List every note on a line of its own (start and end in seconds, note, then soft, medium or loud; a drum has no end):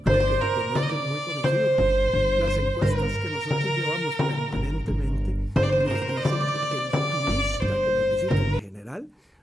0.00 0.14 D2 medium
0.06 0.34 G1 medium
0.06 0.42 C5 loud
0.06 0.20 C5 medium
0.06 frame drum medium
0.14 0.75 D5 medium
0.20 1.26 C5 medium
0.41 0.78 A#4 medium
0.41 frame drum medium
0.75 0.89 D5 medium
0.75 0.84 D5 medium
0.75 frame drum medium
0.83 0.90 D#5 medium
0.89 1.46 D5 loud
0.89 1.88 D5 medium
1.44 2.85 C5 loud
1.44 2.47 C5 medium
1.44 frame drum medium
1.78 2.06 G1 medium
1.78 frame drum medium
2.13 2.69 G1 medium
2.47 3.53 C5 medium
2.81 3.10 G1 medium
2.81 5.18 A#4 medium
2.81 5.22 A#4 loud
2.81 frame drum medium
3.51 frame drum medium
4.19 frame drum medium
4.53 4.81 G1 medium
4.53 frame drum medium
4.88 5.43 G1 medium
5.56 5.84 G1 loud
5.56 5.64 C5 medium
5.56 frame drum medium
5.63 5.72 C5 medium
5.63 5.71 D5 medium
5.70 5.88 C5 medium
5.70 5.80 C5 medium
5.80 5.87 C5 soft
5.87 6.18 A#4 medium
5.87 5.95 C5 medium
5.87 frame drum medium
5.95 6.01 C5 medium
6.02 6.09 C5 medium
6.09 7.15 C5 medium
6.17 6.24 D#5 medium
6.23 6.90 D5 medium
6.23 6.32 D5 medium
6.23 frame drum medium
6.33 6.40 D5 soft
6.41 6.48 D5 medium
6.48 6.55 D5 medium
6.55 6.62 D5 medium
6.62 6.71 D5 medium
6.71 6.78 D5 medium
6.79 6.93 D5 medium
6.91 7.53 D5 loud
6.91 7.92 D5 medium
6.91 frame drum medium
7.27 7.55 G1 medium
7.27 frame drum medium
7.53 7.61 D5 medium
7.60 8.18 G1 medium
7.60 8.29 C5 medium
7.60 8.59 C5 medium
8.28 8.58 G1 loud
8.28 8.59 A#4 medium
8.28 frame drum medium